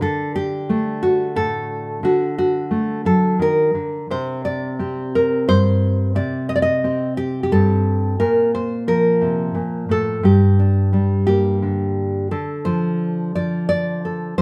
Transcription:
Already playing: D4
0.01 D3 A4
0.36 G4
0.69 A3 D4
1.03 F#4
1.36 A2 A4
2.03 D3 F#4
2.38 F#4
2.71 A3
3.05 F#3 A4
3.39 D#3 A#4
3.75 D3
4.11 C3 C5
4.45 D5
4.79 C4 G4
5.15 A#4
5.48 G2 C5
6.15 C3 D5
6.49 D#5
6.56 D5
6.62 D#5
6.84 C4 G4
7.17 G4
7.43 G4
7.52 G2 A4
8.20 A#2 A#4
8.55 C5
8.87 F3 A#4
9.21 C3
9.54 A#2
9.89 A2 A4
10.23 G2 G4
10.59 D4
10.93 G3 D4
11.27 A#3 G4
11.62 D3
12.31 D3 A4
12.65 F3 C5
13.35 F3 D5
13.69 D5
14.05 A4
14.38 F3 C5

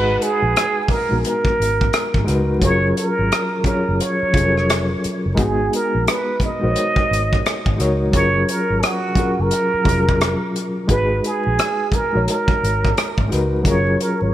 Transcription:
Already playing: G#1 G#3 D#4 F#4 G#4 B4
0.22 G#4, closed hi-hat
0.42 A#1
0.56 cross-stick, closed hi-hat
0.88 A#4, muted fingered electric bass stroke, kick, open hi-hat
1.08 A#1 G#3 D#4 F#4 A#4
1.13 B3
1.25 A#4, closed hi-hat
1.45 muted fingered electric bass stroke, kick
1.60 G#1, closed hi-hat
1.81 kick
1.93 cross-stick, closed hi-hat
2.14 G#1, kick
2.25 C#2 G#3 D#4 F#4 A#4, closed hi-hat
2.29 B4, cross-stick
2.60 F#1 F#3 C#4 F4 G#4, kick, closed hi-hat
2.64 A#4 C#5
2.97 A#4, closed hi-hat
3.19 G#1
3.32 cross-stick, closed hi-hat
3.63 F#3 C#4 F4 G#4 A#4, muted fingered electric bass stroke, kick, closed hi-hat
3.67 C#5
3.89 F#1
4.00 C#5, closed hi-hat
4.23 muted fingered electric bass stroke
4.32 F1 F#3 C#4 F4 G#4, kick
4.37 A4, closed hi-hat
4.44 A#4
4.57 cross-stick
4.69 cross-stick, closed hi-hat
5.04 muted fingered electric bass stroke, closed hi-hat
5.26 F#1
5.34 G#3 D#4 F#4 A#4, kick
5.38 G#1 B3 G#4, closed hi-hat
5.73 A#4, closed hi-hat
5.95 A#1
6.07 B4, cross-stick, closed hi-hat
6.40 muted fingered electric bass stroke, kick, closed hi-hat
6.44 D#5
6.60 A#1 G#3 D#4 F#4 A#4
6.64 C5
6.71 C#5
6.76 closed hi-hat
6.96 muted fingered electric bass stroke, kick
7.11 G#1, closed hi-hat
7.33 kick, cross-stick
7.46 cross-stick, closed hi-hat
7.66 G#1, kick
7.77 C#2 G#3 D#4 F#4 A#4, cross-stick, closed hi-hat
7.81 C#5
8.11 F#1 F#3 C#4 F4 G#4 C#5, kick, closed hi-hat
8.16 A#4
8.48 A#4, closed hi-hat
8.70 G#1
8.83 F#4, cross-stick, closed hi-hat
9.14 F#3 C#4 F4 G#4, muted fingered electric bass stroke, kick, closed hi-hat
9.19 A#4
9.39 F#1 A#4
9.51 closed hi-hat
9.74 muted fingered electric bass stroke
9.84 F1 F#3 C#4 F4 G#4, kick
9.88 A#4, closed hi-hat
10.09 kick, cross-stick
10.21 cross-stick, closed hi-hat
10.56 closed hi-hat
10.87 G#1 G#3 D#4 F#4 G#4 B4, kick, closed hi-hat
10.92 B4
11.24 G#4, closed hi-hat
11.47 A#1
11.59 cross-stick, closed hi-hat
11.92 A#4, muted fingered electric bass stroke, kick, closed hi-hat
12.12 A#1 G#3 D#4 F#4 A#4
12.17 C#5
12.28 A#4, closed hi-hat
12.48 muted fingered electric bass stroke, kick
12.63 G#1, closed hi-hat
12.85 kick, cross-stick
12.97 cross-stick, closed hi-hat
13.18 G#1, kick
13.28 G#3 D#4 F#4 A#4, closed hi-hat
13.32 C#2 B4, cross-stick
13.63 F#1 F#3 C#4 F4 G#4, kick, closed hi-hat
13.67 A#4 C#5
14.00 A#4, closed hi-hat
14.22 G#1 C#5

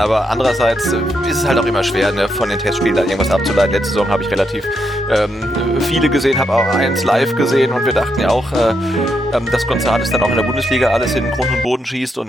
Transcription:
0.05 G#1, ride
0.35 F4
0.44 A#4, snare, hi-hat pedal, ride
0.70 ride
0.76 G#4
0.84 D#2 F#3 C#4 F4, ride
0.88 F#4
1.10 kick, ride
1.15 F4
1.23 hi-hat pedal
1.50 F#3 C#4 F4, ride
1.62 G#1, ride
1.89 F#4, snare
2.02 G#4, snare, hi-hat pedal, ride
2.28 F#4, ride
2.41 G#1 G#4, ride
2.69 F4
2.80 F#3 C4 F4, hi-hat pedal
2.94 snare
3.07 G#1, snare
3.19 C#2 G#3 B3 F#4 C#5, kick, crash
3.38 A#4
3.46 B4, snare, ride
3.59 hi-hat pedal
3.86 A#4
3.98 G#1, ride
4.37 hi-hat pedal, ride
4.63 G#1 G#4, ride
4.76 G#1 G#4, ride
5.16 hi-hat pedal, ride
5.41 C2 F4, ride
5.55 C#2 G#3 B3 F4, ride
5.80 F4, snare, ride
5.93 G#3 B3 F4, hi-hat pedal
6.20 C#2, ride
6.32 F#2 C#5, ride
6.58 B4
6.72 F#3 C#4 F4 A#4, hi-hat pedal, ride
6.97 A#4, ride
7.12 A#2, ride
7.39 F#3 C#4 F4 A#4
7.51 hi-hat pedal, ride
7.76 G#4
7.90 C#2 G#4, ride
8.17 G#3 B3 E4
8.29 hi-hat pedal, ride
8.55 E4, snare, ride
8.69 F#2
8.94 E3 A#3 G#4
8.98 C#4
9.07 A#1, hi-hat pedal, ride
9.33 ride
9.46 B1 A#4, ride
9.73 F#3 A#3 D#4 C#5
9.85 hi-hat pedal, ride
10.11 D#5
10.25 F#1 F#3 A#3 D#4, ride
10.62 D#5, hi-hat pedal, ride
11.02 C2 F#3 D5, ride
11.06 A#3 D#4
11.42 C5, hi-hat pedal, ride

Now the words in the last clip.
Aber andererseits äh, ist es halt auch immer schwer, ne, von den Testspielen dann irgendwas abzuleiten. Letzte Saison habe ich relativ ähm, viele gesehen, habe auch eins live gesehen und wir dachten ja auch, äh, ähm, dass Gonzales dann auch in der Bundesliga alles in Grund und Boden schießt und